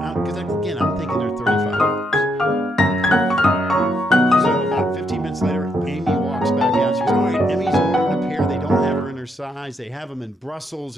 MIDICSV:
0, 0, Header, 1, 2, 480
1, 0, Start_track
1, 0, Key_signature, 6, "major"
1, 0, Tempo, 329489
1, 1180, Time_signature, 4, 2, 24, 8
1, 15844, End_track
2, 0, Start_track
2, 0, Title_t, "Upright piano"
2, 0, Program_c, 0, 0
2, 0, Note_on_c, 0, 73, 50
2, 0, Note_on_c, 0, 82, 55
2, 0, Note_on_c, 0, 85, 77
2, 222, Note_on_c, 0, 41, 60
2, 223, Note_on_c, 0, 53, 71
2, 461, Control_c, 0, 64, 127
2, 581, Note_off_c, 0, 41, 0
2, 582, Note_off_c, 0, 53, 0
2, 658, Note_off_c, 0, 73, 0
2, 658, Note_off_c, 0, 82, 0
2, 703, Note_on_c, 0, 44, 62
2, 706, Note_off_c, 0, 85, 0
2, 711, Note_on_c, 0, 56, 65
2, 722, Control_c, 0, 64, 0
2, 1062, Note_off_c, 0, 44, 0
2, 1067, Note_off_c, 0, 56, 0
2, 1169, Note_on_c, 0, 42, 61
2, 1176, Note_on_c, 0, 87, 70
2, 1194, Note_on_c, 0, 75, 58
2, 1427, Control_c, 0, 64, 127
2, 1544, Note_off_c, 0, 75, 0
2, 1561, Note_off_c, 0, 87, 0
2, 1581, Note_off_c, 0, 42, 0
2, 1584, Note_on_c, 0, 85, 61
2, 1593, Note_on_c, 0, 82, 52
2, 1596, Note_on_c, 0, 73, 50
2, 1666, Note_on_c, 0, 58, 35
2, 1670, Note_on_c, 0, 61, 45
2, 1677, Note_on_c, 0, 66, 43
2, 1679, Control_c, 0, 64, 0
2, 1928, Note_off_c, 0, 58, 0
2, 1931, Note_off_c, 0, 61, 0
2, 1937, Note_off_c, 0, 66, 0
2, 2115, Note_off_c, 0, 82, 0
2, 2117, Note_off_c, 0, 73, 0
2, 2129, Note_on_c, 0, 44, 77
2, 2136, Note_on_c, 0, 90, 88
2, 2150, Note_off_c, 0, 85, 0
2, 2155, Note_on_c, 0, 78, 75
2, 2388, Control_c, 0, 64, 127
2, 2504, Note_off_c, 0, 78, 0
2, 2521, Note_off_c, 0, 90, 0
2, 2521, Note_on_c, 0, 89, 82
2, 2542, Note_off_c, 0, 44, 0
2, 2613, Note_on_c, 0, 56, 45
2, 2618, Note_on_c, 0, 60, 43
2, 2618, Note_on_c, 0, 87, 87
2, 2619, Note_off_c, 0, 89, 0
2, 2623, Note_on_c, 0, 63, 54
2, 2630, Note_on_c, 0, 84, 64
2, 2636, Note_on_c, 0, 75, 64
2, 2639, Control_c, 0, 64, 0
2, 2879, Note_off_c, 0, 56, 0
2, 2882, Note_off_c, 0, 60, 0
2, 2886, Note_off_c, 0, 63, 0
2, 3072, Note_off_c, 0, 84, 0
2, 3075, Note_off_c, 0, 75, 0
2, 3099, Note_off_c, 0, 87, 0
2, 3100, Note_on_c, 0, 92, 96
2, 3107, Note_on_c, 0, 49, 72
2, 3122, Note_on_c, 0, 80, 65
2, 3358, Control_c, 0, 64, 127
2, 3468, Note_off_c, 0, 80, 0
2, 3483, Note_off_c, 0, 92, 0
2, 3492, Note_on_c, 0, 89, 82
2, 3501, Note_on_c, 0, 77, 66
2, 3501, Note_on_c, 0, 86, 67
2, 3512, Note_off_c, 0, 49, 0
2, 3586, Note_on_c, 0, 59, 42
2, 3588, Note_on_c, 0, 56, 48
2, 3592, Note_on_c, 0, 62, 43
2, 3593, Control_c, 0, 64, 0
2, 3848, Note_off_c, 0, 59, 0
2, 3850, Note_off_c, 0, 56, 0
2, 3853, Note_off_c, 0, 62, 0
2, 4029, Note_off_c, 0, 77, 0
2, 4029, Note_off_c, 0, 86, 0
2, 4055, Note_on_c, 0, 42, 83
2, 4055, Note_on_c, 0, 94, 111
2, 4064, Note_off_c, 0, 89, 0
2, 4073, Note_on_c, 0, 82, 88
2, 4317, Control_c, 0, 64, 127
2, 4423, Note_off_c, 0, 82, 0
2, 4427, Note_on_c, 0, 92, 102
2, 4441, Note_off_c, 0, 94, 0
2, 4465, Note_off_c, 0, 42, 0
2, 4528, Note_on_c, 0, 54, 53
2, 4532, Note_off_c, 0, 92, 0
2, 4534, Note_on_c, 0, 90, 99
2, 4540, Note_on_c, 0, 58, 59
2, 4541, Note_on_c, 0, 61, 60
2, 4546, Note_on_c, 0, 78, 88
2, 4554, Control_c, 0, 64, 0
2, 4795, Note_off_c, 0, 54, 0
2, 4804, Note_off_c, 0, 58, 0
2, 4805, Note_off_c, 0, 61, 0
2, 4810, Note_off_c, 0, 78, 0
2, 4813, Note_on_c, 0, 85, 89
2, 4823, Note_off_c, 0, 90, 0
2, 4916, Note_off_c, 0, 85, 0
2, 4922, Note_on_c, 0, 89, 112
2, 5011, Note_on_c, 0, 42, 79
2, 5013, Note_on_c, 0, 87, 99
2, 5019, Note_off_c, 0, 89, 0
2, 5032, Note_on_c, 0, 75, 73
2, 5263, Control_c, 0, 64, 127
2, 5383, Note_off_c, 0, 75, 0
2, 5390, Note_on_c, 0, 85, 92
2, 5400, Note_off_c, 0, 87, 0
2, 5400, Note_on_c, 0, 82, 82
2, 5414, Note_on_c, 0, 73, 69
2, 5423, Note_off_c, 0, 42, 0
2, 5492, Note_on_c, 0, 54, 51
2, 5507, Note_on_c, 0, 58, 58
2, 5508, Note_on_c, 0, 64, 48
2, 5521, Control_c, 0, 64, 0
2, 5758, Note_off_c, 0, 54, 0
2, 5769, Note_off_c, 0, 58, 0
2, 5770, Note_off_c, 0, 64, 0
2, 5937, Note_off_c, 0, 82, 0
2, 5945, Note_off_c, 0, 73, 0
2, 5973, Note_off_c, 0, 85, 0
2, 5980, Note_on_c, 0, 47, 81
2, 5982, Note_on_c, 0, 54, 57
2, 5982, Note_on_c, 0, 59, 49
2, 5996, Note_on_c, 0, 90, 127
2, 6003, Note_on_c, 0, 63, 55
2, 6003, Note_on_c, 0, 78, 85
2, 6231, Control_c, 0, 64, 127
2, 6245, Note_off_c, 0, 54, 0
2, 6245, Note_off_c, 0, 59, 0
2, 6258, Note_off_c, 0, 78, 0
2, 6260, Note_off_c, 0, 63, 0
2, 6274, Note_off_c, 0, 90, 0
2, 6287, Note_on_c, 0, 87, 109
2, 6307, Note_on_c, 0, 75, 76
2, 6388, Note_off_c, 0, 47, 0
2, 6461, Note_on_c, 0, 49, 78
2, 6468, Note_off_c, 0, 75, 0
2, 6470, Note_off_c, 0, 87, 0
2, 6476, Control_c, 0, 64, 0
2, 6476, Note_on_c, 0, 53, 36
2, 6479, Note_on_c, 0, 82, 96
2, 6481, Note_on_c, 0, 56, 49
2, 6493, Note_on_c, 0, 61, 47
2, 6494, Note_on_c, 0, 70, 77
2, 6704, Control_c, 0, 64, 127
2, 6735, Note_off_c, 0, 53, 0
2, 6739, Note_off_c, 0, 56, 0
2, 6747, Note_off_c, 0, 61, 0
2, 6834, Note_off_c, 0, 70, 0
2, 6852, Note_off_c, 0, 82, 0
2, 6868, Note_off_c, 0, 49, 0
2, 6869, Note_on_c, 0, 80, 65
2, 6943, Note_on_c, 0, 42, 51
2, 6952, Note_off_c, 0, 80, 0
2, 6953, Note_on_c, 0, 78, 53
2, 6957, Control_c, 0, 64, 0
2, 6972, Note_on_c, 0, 73, 43
2, 6976, Note_on_c, 0, 66, 55
2, 7191, Control_c, 0, 64, 127
2, 7349, Note_off_c, 0, 42, 0
2, 7427, Note_on_c, 0, 39, 50
2, 7429, Note_on_c, 0, 51, 49
2, 7435, Control_c, 0, 64, 0
2, 7784, Note_off_c, 0, 39, 0
2, 7785, Note_off_c, 0, 51, 0
2, 7880, Note_on_c, 0, 54, 57
2, 7884, Note_on_c, 0, 42, 58
2, 8247, Note_off_c, 0, 54, 0
2, 8249, Note_off_c, 0, 42, 0
2, 8337, Note_off_c, 0, 73, 0
2, 8339, Note_off_c, 0, 66, 0
2, 8365, Note_on_c, 0, 41, 54
2, 8373, Note_on_c, 0, 53, 53
2, 8385, Note_off_c, 0, 78, 0
2, 8730, Note_off_c, 0, 41, 0
2, 8735, Note_off_c, 0, 53, 0
2, 8836, Note_on_c, 0, 78, 71
2, 8840, Note_on_c, 0, 42, 59
2, 8863, Note_on_c, 0, 70, 53
2, 8869, Note_on_c, 0, 58, 54
2, 9115, Control_c, 0, 64, 127
2, 9217, Note_off_c, 0, 70, 0
2, 9230, Note_off_c, 0, 78, 0
2, 9231, Note_off_c, 0, 42, 0
2, 9232, Note_on_c, 0, 80, 64
2, 9249, Note_off_c, 0, 58, 0
2, 9331, Note_on_c, 0, 44, 60
2, 9333, Note_off_c, 0, 80, 0
2, 9344, Note_on_c, 0, 82, 72
2, 9350, Control_c, 0, 64, 0
2, 9354, Note_on_c, 0, 73, 68
2, 9356, Note_on_c, 0, 59, 57
2, 9613, Note_off_c, 0, 73, 0
2, 9628, Note_off_c, 0, 82, 0
2, 9632, Note_on_c, 0, 81, 95
2, 9647, Note_on_c, 0, 71, 54
2, 9718, Note_off_c, 0, 44, 0
2, 9733, Note_off_c, 0, 59, 0
2, 9798, Note_on_c, 0, 46, 57
2, 9812, Note_on_c, 0, 82, 95
2, 9816, Note_off_c, 0, 71, 0
2, 9821, Note_off_c, 0, 81, 0
2, 9826, Note_on_c, 0, 73, 72
2, 9834, Note_on_c, 0, 61, 70
2, 10179, Note_off_c, 0, 73, 0
2, 10190, Note_off_c, 0, 46, 0
2, 10198, Note_off_c, 0, 82, 0
2, 10209, Note_on_c, 0, 80, 75
2, 10212, Note_off_c, 0, 61, 0
2, 10300, Note_on_c, 0, 44, 74
2, 10302, Note_off_c, 0, 80, 0
2, 10303, Note_on_c, 0, 78, 83
2, 10321, Note_on_c, 0, 59, 65
2, 10321, Note_on_c, 0, 70, 56
2, 10667, Note_off_c, 0, 70, 0
2, 10683, Note_off_c, 0, 44, 0
2, 10684, Note_off_c, 0, 78, 0
2, 10693, Note_on_c, 0, 75, 79
2, 10696, Note_off_c, 0, 59, 0
2, 10765, Note_on_c, 0, 30, 55
2, 10769, Note_on_c, 0, 42, 51
2, 10778, Note_on_c, 0, 74, 59
2, 10784, Note_off_c, 0, 75, 0
2, 10784, Note_on_c, 0, 66, 51
2, 11017, Control_c, 0, 64, 127
2, 11138, Note_off_c, 0, 66, 0
2, 11154, Note_off_c, 0, 30, 0
2, 11157, Note_off_c, 0, 42, 0
2, 11162, Note_off_c, 0, 74, 0
2, 11168, Note_on_c, 0, 78, 82
2, 11258, Note_on_c, 0, 30, 65
2, 11261, Note_on_c, 0, 42, 63
2, 11262, Note_off_c, 0, 78, 0
2, 11277, Note_on_c, 0, 80, 105
2, 11280, Control_c, 0, 64, 0
2, 11288, Note_on_c, 0, 71, 71
2, 11541, Note_off_c, 0, 71, 0
2, 11554, Note_off_c, 0, 80, 0
2, 11565, Note_on_c, 0, 78, 90
2, 11580, Note_on_c, 0, 71, 68
2, 11643, Note_off_c, 0, 30, 0
2, 11644, Note_off_c, 0, 42, 0
2, 11752, Note_on_c, 0, 62, 47
2, 11763, Note_on_c, 0, 59, 44
2, 11764, Note_on_c, 0, 54, 50
2, 12013, Note_off_c, 0, 62, 0
2, 12020, Note_off_c, 0, 59, 0
2, 12021, Note_off_c, 0, 54, 0
2, 12216, Note_on_c, 0, 42, 55
2, 12220, Note_on_c, 0, 30, 72
2, 12465, Note_off_c, 0, 71, 0
2, 12516, Note_off_c, 0, 78, 0
2, 12601, Note_off_c, 0, 42, 0
2, 12604, Note_off_c, 0, 30, 0
2, 12669, Note_on_c, 0, 42, 70
2, 12677, Note_on_c, 0, 49, 60
2, 12677, Note_on_c, 0, 58, 55
2, 12687, Note_on_c, 0, 61, 65
2, 12689, Note_on_c, 0, 66, 53
2, 12691, Note_on_c, 0, 70, 67
2, 12706, Note_on_c, 0, 78, 53
2, 12882, Control_c, 0, 64, 127
2, 12986, Note_off_c, 0, 42, 0
2, 12990, Note_off_c, 0, 49, 0
2, 12990, Note_off_c, 0, 58, 0
2, 12996, Note_off_c, 0, 61, 0
2, 12996, Note_off_c, 0, 66, 0
2, 12998, Note_off_c, 0, 70, 0
2, 13006, Note_off_c, 0, 78, 0
2, 13064, Control_c, 0, 64, 0
2, 15844, End_track
0, 0, End_of_file